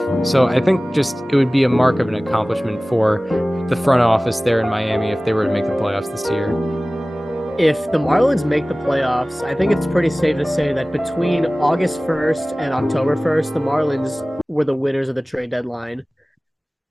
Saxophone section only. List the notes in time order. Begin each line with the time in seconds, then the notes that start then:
Already playing: G3 A#3 F4
0.10 C4 A#4
1.69 F#3 D#4 G#4
3.30 F3 G3 G4
6.45 E3 A#3 D4
8.04 D#3 G3 C#4 F4
9.63 D3 F3 C4
12.77 D#3 A3 G4
14.36 D3 F#3 D#4